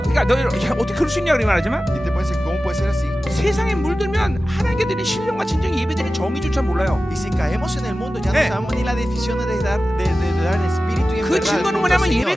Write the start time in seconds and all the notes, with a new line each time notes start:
Already playing: E3 G3 B3 D4 F#5
0.04 B1 E4 B4, kick, closed hi-hat
0.29 F#4
0.50 E3 G3 B3 D4 F#4 D5, cross-stick, closed hi-hat
0.97 G1 C4, closed hi-hat
1.20 D4
1.42 G1 G3 E5, kick, closed hi-hat
1.86 C2 C3 D3 F#3 B3 D4 F#4 D5, kick, closed hi-hat
1.92 E3
2.33 F#3, closed hi-hat
2.78 B1 D4, kick, closed hi-hat
3.03 E4
3.23 C2 D3 F#3 B3 D4 G4 G5, cross-stick, closed hi-hat
3.30 E3
3.70 B3, closed hi-hat
4.15 E1 F#3, kick, closed hi-hat
4.59 A1 A2 G3 A3 B3 C#4 E4 B4, kick, closed hi-hat
4.68 D4
5.05 G3 A4, closed hi-hat
5.50 E2 E4 A4, kick, closed hi-hat
5.95 G3 A3 B3 D4 E4 G4, closed hi-hat
6.00 cross-stick
6.42 C2 D4, closed hi-hat
6.87 F#1 G3 F#4, kick, closed hi-hat
7.30 B1 B2 F#3 A3 B3 D4 F#4, kick, closed hi-hat
7.79 A3, closed hi-hat
8.17 G#4
8.23 A1 E4, kick, closed hi-hat
8.28 A4
8.47 F#4
8.64 F#3 E5
8.68 B1 A3 B3 D4 F#4 B4, closed hi-hat
8.73 cross-stick
9.16 D4 B4, closed hi-hat
9.60 B1 A3 A4, kick, closed hi-hat
10.04 E2 E3 G3 B3 D4 E4 F#4 G4 E5 D6 E6, kick, closed hi-hat, crash
10.09 F#5
10.29 D4
10.53 F#4, closed hi-hat
10.75 G3
10.96 D2 D4 A4, kick, closed hi-hat
11.20 F#4
11.42 E3 G3 B3 D4 E4 F#4, snare, closed hi-hat
11.66 D4
11.88 B1 F#4, closed hi-hat
12.11 G3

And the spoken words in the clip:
어, 그러니까 너 야, 어떻게 그럴 수 있냐 그러면 하지만 Y te pueden decir, ¿cómo puede ser así? 세상에 물들면 하나님께 드리는 신령과 진정 예배드리는 정의조차 몰라요. Y si caemos en el mundo, ya no Eh. sabemos ni la definición de dar, de, de- de dar en espíritu y en 그 verdad. el 증거는 뭐냐면 예배.